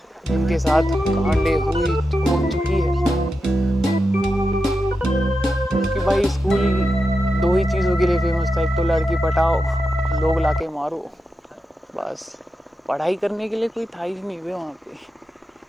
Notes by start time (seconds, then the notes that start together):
0.26 C2 G3 B3 E4, ride
0.66 E4, snare, hi-hat pedal, ride
0.92 G4, ride
1.05 G1 G3 B3 E4, ride
1.25 F#4
1.32 G4, kick, ride
1.45 hi-hat pedal
1.72 B4, ride
1.85 D2 A4, ride
2.13 G4
2.24 D3 A3 C4 F4, snare, hi-hat pedal, ride
2.43 E4
2.51 D2 F4, ride
2.64 C#2, ride
3.05 F3 B3 D#4, snare, hi-hat pedal, ride
3.31 C#2, ride
3.43 C2 G3 B3 E4, ride
3.83 G2 E4, snare, hi-hat pedal, ride
4.14 G4
4.24 G1, ride
4.53 G4
4.64 snare, hi-hat pedal, ride
4.91 B4
5.01 C2 G3 B3 E4 B4, ride
5.06 C5
5.44 snare, hi-hat pedal, ride
5.70 C2 G3 B3 E4, ride
5.83 G1, ride
5.97 snare
6.10 snare, ride
6.24 C#2, snare, hi-hat pedal, ride
6.47 C2 G3 E5, kick, crash
6.55 B3
6.60 E4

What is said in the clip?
जिनके साथ कांडे हुई, हो चुकी है। क्योंकि भाई स्कूल दो ही चीज़ों के लिए फ़ेमस था। एक तो लड़की पटाओ, लोग लाके मारो, बस। पढ़ाई करने के लिए कोई था ही नहीं वे वहाँ पे।